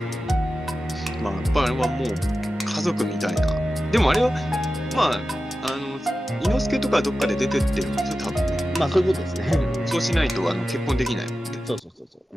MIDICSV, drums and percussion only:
0, 0, Header, 1, 2, 480
1, 0, Start_track
1, 0, Tempo, 769231
1, 187, Time_signature, 4, 2, 24, 8
1, 7360, End_track
2, 0, Start_track
2, 0, Title_t, "Drums"
2, 78, Note_on_c, 9, 42, 41
2, 79, Note_on_c, 9, 82, 43
2, 140, Note_off_c, 9, 42, 0
2, 142, Note_off_c, 9, 82, 0
2, 185, Note_on_c, 9, 42, 55
2, 186, Note_on_c, 9, 36, 125
2, 187, Note_on_c, 9, 82, 33
2, 247, Note_off_c, 9, 42, 0
2, 249, Note_off_c, 9, 36, 0
2, 249, Note_off_c, 9, 82, 0
2, 424, Note_on_c, 9, 77, 79
2, 426, Note_on_c, 9, 82, 83
2, 486, Note_off_c, 9, 77, 0
2, 488, Note_off_c, 9, 82, 0
2, 559, Note_on_c, 9, 42, 44
2, 561, Note_on_c, 9, 82, 48
2, 622, Note_off_c, 9, 42, 0
2, 623, Note_off_c, 9, 82, 0
2, 665, Note_on_c, 9, 26, 92
2, 665, Note_on_c, 9, 42, 52
2, 666, Note_on_c, 9, 82, 33
2, 727, Note_off_c, 9, 26, 0
2, 727, Note_off_c, 9, 42, 0
2, 729, Note_off_c, 9, 82, 0
2, 906, Note_on_c, 9, 82, 82
2, 907, Note_on_c, 9, 36, 107
2, 969, Note_off_c, 9, 36, 0
2, 969, Note_off_c, 9, 82, 0
2, 1038, Note_on_c, 9, 42, 43
2, 1040, Note_on_c, 9, 82, 44
2, 1101, Note_off_c, 9, 42, 0
2, 1103, Note_off_c, 9, 82, 0
2, 1145, Note_on_c, 9, 42, 55
2, 1145, Note_on_c, 9, 77, 82
2, 1146, Note_on_c, 9, 82, 34
2, 1207, Note_off_c, 9, 42, 0
2, 1207, Note_off_c, 9, 77, 0
2, 1209, Note_off_c, 9, 82, 0
2, 1280, Note_on_c, 9, 42, 28
2, 1305, Note_off_c, 9, 42, 0
2, 1305, Note_on_c, 9, 42, 23
2, 1350, Note_off_c, 9, 42, 0
2, 1350, Note_on_c, 9, 42, 21
2, 1385, Note_off_c, 9, 42, 0
2, 1385, Note_on_c, 9, 42, 15
2, 1387, Note_on_c, 9, 36, 68
2, 1387, Note_on_c, 9, 82, 78
2, 1430, Note_off_c, 9, 42, 0
2, 1430, Note_on_c, 9, 42, 12
2, 1449, Note_off_c, 9, 36, 0
2, 1449, Note_off_c, 9, 82, 0
2, 1464, Note_off_c, 9, 42, 0
2, 1464, Note_on_c, 9, 42, 10
2, 1519, Note_on_c, 9, 26, 29
2, 1521, Note_on_c, 9, 82, 43
2, 1527, Note_off_c, 9, 42, 0
2, 1581, Note_off_c, 9, 26, 0
2, 1583, Note_off_c, 9, 82, 0
2, 1624, Note_on_c, 9, 26, 97
2, 1624, Note_on_c, 9, 42, 59
2, 1626, Note_on_c, 9, 82, 34
2, 1687, Note_off_c, 9, 26, 0
2, 1687, Note_off_c, 9, 42, 0
2, 1688, Note_off_c, 9, 82, 0
2, 1866, Note_on_c, 9, 82, 83
2, 1928, Note_off_c, 9, 82, 0
2, 2000, Note_on_c, 9, 42, 37
2, 2002, Note_on_c, 9, 82, 43
2, 2053, Note_off_c, 9, 42, 0
2, 2053, Note_on_c, 9, 42, 31
2, 2064, Note_off_c, 9, 82, 0
2, 2104, Note_off_c, 9, 42, 0
2, 2104, Note_on_c, 9, 42, 57
2, 2106, Note_on_c, 9, 36, 109
2, 2106, Note_on_c, 9, 82, 31
2, 2166, Note_off_c, 9, 42, 0
2, 2168, Note_off_c, 9, 82, 0
2, 2169, Note_off_c, 9, 36, 0
2, 2173, Note_on_c, 9, 42, 24
2, 2235, Note_off_c, 9, 42, 0
2, 2347, Note_on_c, 9, 82, 76
2, 2410, Note_off_c, 9, 82, 0
2, 2480, Note_on_c, 9, 42, 47
2, 2481, Note_on_c, 9, 36, 104
2, 2482, Note_on_c, 9, 82, 44
2, 2542, Note_off_c, 9, 42, 0
2, 2543, Note_off_c, 9, 36, 0
2, 2544, Note_off_c, 9, 82, 0
2, 2586, Note_on_c, 9, 26, 96
2, 2586, Note_on_c, 9, 42, 57
2, 2586, Note_on_c, 9, 77, 83
2, 2588, Note_on_c, 9, 82, 34
2, 2648, Note_off_c, 9, 26, 0
2, 2648, Note_off_c, 9, 42, 0
2, 2648, Note_off_c, 9, 77, 0
2, 2650, Note_off_c, 9, 82, 0
2, 2828, Note_on_c, 9, 82, 74
2, 2891, Note_off_c, 9, 82, 0
2, 2892, Note_on_c, 9, 42, 43
2, 2955, Note_off_c, 9, 42, 0
2, 2961, Note_on_c, 9, 82, 43
2, 3023, Note_off_c, 9, 82, 0
2, 3065, Note_on_c, 9, 42, 56
2, 3067, Note_on_c, 9, 82, 34
2, 3128, Note_off_c, 9, 42, 0
2, 3129, Note_off_c, 9, 82, 0
2, 3198, Note_on_c, 9, 42, 33
2, 3261, Note_off_c, 9, 42, 0
2, 3302, Note_on_c, 9, 77, 78
2, 3304, Note_on_c, 9, 82, 73
2, 3365, Note_off_c, 9, 77, 0
2, 3367, Note_off_c, 9, 82, 0
2, 3439, Note_on_c, 9, 42, 45
2, 3441, Note_on_c, 9, 82, 40
2, 3501, Note_off_c, 9, 42, 0
2, 3503, Note_off_c, 9, 82, 0
2, 3543, Note_on_c, 9, 26, 100
2, 3543, Note_on_c, 9, 42, 59
2, 3545, Note_on_c, 9, 82, 33
2, 3605, Note_off_c, 9, 26, 0
2, 3605, Note_off_c, 9, 42, 0
2, 3607, Note_off_c, 9, 82, 0
2, 3784, Note_on_c, 9, 82, 75
2, 3847, Note_off_c, 9, 82, 0
2, 3917, Note_on_c, 9, 42, 42
2, 3919, Note_on_c, 9, 82, 40
2, 3980, Note_off_c, 9, 42, 0
2, 3982, Note_off_c, 9, 82, 0
2, 4023, Note_on_c, 9, 42, 60
2, 4023, Note_on_c, 9, 77, 80
2, 4025, Note_on_c, 9, 82, 33
2, 4026, Note_on_c, 9, 36, 114
2, 4086, Note_off_c, 9, 42, 0
2, 4086, Note_off_c, 9, 77, 0
2, 4088, Note_off_c, 9, 82, 0
2, 4089, Note_off_c, 9, 36, 0
2, 4263, Note_on_c, 9, 82, 72
2, 4325, Note_off_c, 9, 82, 0
2, 4396, Note_on_c, 9, 42, 48
2, 4398, Note_on_c, 9, 82, 44
2, 4459, Note_off_c, 9, 42, 0
2, 4461, Note_off_c, 9, 82, 0
2, 4503, Note_on_c, 9, 26, 97
2, 4503, Note_on_c, 9, 42, 60
2, 4505, Note_on_c, 9, 82, 35
2, 4565, Note_off_c, 9, 26, 0
2, 4565, Note_off_c, 9, 42, 0
2, 4567, Note_off_c, 9, 82, 0
2, 4689, Note_on_c, 9, 77, 79
2, 4743, Note_on_c, 9, 82, 74
2, 4745, Note_on_c, 9, 36, 99
2, 4751, Note_off_c, 9, 77, 0
2, 4787, Note_off_c, 9, 82, 0
2, 4787, Note_on_c, 9, 82, 62
2, 4808, Note_off_c, 9, 36, 0
2, 4823, Note_off_c, 9, 82, 0
2, 4823, Note_on_c, 9, 82, 48
2, 4876, Note_on_c, 9, 42, 45
2, 4877, Note_off_c, 9, 82, 0
2, 4877, Note_on_c, 9, 82, 38
2, 4903, Note_off_c, 9, 82, 0
2, 4903, Note_on_c, 9, 82, 32
2, 4938, Note_off_c, 9, 42, 0
2, 4949, Note_off_c, 9, 82, 0
2, 4949, Note_on_c, 9, 82, 26
2, 4981, Note_on_c, 9, 42, 58
2, 4983, Note_off_c, 9, 82, 0
2, 4983, Note_on_c, 9, 82, 42
2, 5044, Note_off_c, 9, 42, 0
2, 5045, Note_off_c, 9, 82, 0
2, 5061, Note_on_c, 9, 42, 45
2, 5118, Note_off_c, 9, 42, 0
2, 5118, Note_on_c, 9, 42, 14
2, 5143, Note_off_c, 9, 42, 0
2, 5143, Note_on_c, 9, 42, 39
2, 5172, Note_off_c, 9, 42, 0
2, 5172, Note_on_c, 9, 42, 20
2, 5222, Note_off_c, 9, 42, 0
2, 5222, Note_on_c, 9, 42, 23
2, 5224, Note_on_c, 9, 82, 72
2, 5225, Note_on_c, 9, 36, 64
2, 5285, Note_off_c, 9, 42, 0
2, 5287, Note_off_c, 9, 36, 0
2, 5287, Note_off_c, 9, 82, 0
2, 5291, Note_on_c, 9, 42, 26
2, 5353, Note_off_c, 9, 42, 0
2, 5358, Note_on_c, 9, 26, 31
2, 5358, Note_on_c, 9, 42, 49
2, 5360, Note_on_c, 9, 82, 46
2, 5421, Note_off_c, 9, 26, 0
2, 5421, Note_off_c, 9, 42, 0
2, 5423, Note_off_c, 9, 82, 0
2, 5463, Note_on_c, 9, 26, 101
2, 5463, Note_on_c, 9, 42, 59
2, 5463, Note_on_c, 9, 77, 88
2, 5465, Note_on_c, 9, 82, 33
2, 5525, Note_off_c, 9, 26, 0
2, 5525, Note_off_c, 9, 42, 0
2, 5525, Note_off_c, 9, 77, 0
2, 5527, Note_off_c, 9, 82, 0
2, 5705, Note_on_c, 9, 82, 69
2, 5767, Note_off_c, 9, 82, 0
2, 5839, Note_on_c, 9, 42, 44
2, 5902, Note_off_c, 9, 42, 0
2, 5945, Note_on_c, 9, 36, 105
2, 5945, Note_on_c, 9, 42, 59
2, 5947, Note_on_c, 9, 82, 33
2, 6008, Note_off_c, 9, 36, 0
2, 6008, Note_off_c, 9, 42, 0
2, 6010, Note_off_c, 9, 82, 0
2, 6080, Note_on_c, 9, 42, 30
2, 6142, Note_off_c, 9, 42, 0
2, 6185, Note_on_c, 9, 77, 79
2, 6186, Note_on_c, 9, 82, 76
2, 6247, Note_off_c, 9, 77, 0
2, 6249, Note_off_c, 9, 82, 0
2, 6319, Note_on_c, 9, 36, 102
2, 6320, Note_on_c, 9, 42, 50
2, 6321, Note_on_c, 9, 82, 45
2, 6382, Note_off_c, 9, 36, 0
2, 6382, Note_off_c, 9, 42, 0
2, 6384, Note_off_c, 9, 82, 0
2, 6425, Note_on_c, 9, 26, 99
2, 6425, Note_on_c, 9, 42, 59
2, 6427, Note_on_c, 9, 82, 34
2, 6488, Note_off_c, 9, 26, 0
2, 6488, Note_off_c, 9, 42, 0
2, 6490, Note_off_c, 9, 82, 0
2, 6665, Note_on_c, 9, 82, 77
2, 6728, Note_off_c, 9, 82, 0
2, 6797, Note_on_c, 9, 42, 43
2, 6799, Note_on_c, 9, 36, 61
2, 6799, Note_on_c, 9, 82, 39
2, 6860, Note_off_c, 9, 42, 0
2, 6862, Note_off_c, 9, 36, 0
2, 6862, Note_off_c, 9, 82, 0
2, 6903, Note_on_c, 9, 42, 63
2, 6903, Note_on_c, 9, 77, 86
2, 6905, Note_on_c, 9, 82, 33
2, 6965, Note_off_c, 9, 42, 0
2, 6965, Note_off_c, 9, 77, 0
2, 6967, Note_off_c, 9, 82, 0
2, 7039, Note_on_c, 9, 42, 34
2, 7102, Note_off_c, 9, 42, 0
2, 7146, Note_on_c, 9, 82, 81
2, 7208, Note_off_c, 9, 82, 0
2, 7280, Note_on_c, 9, 42, 21
2, 7282, Note_on_c, 9, 82, 45
2, 7343, Note_off_c, 9, 42, 0
2, 7345, Note_off_c, 9, 82, 0
2, 7360, End_track
0, 0, End_of_file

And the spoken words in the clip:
ええまあやっぱあれはもう家族みたいな。でもあれは、まあ、あの、猪之助とかどっかで出てってるんでしょ、多分ね。まあそういうことですね。うんそうしないとあの結婚できないもんね。そうそうそうそう。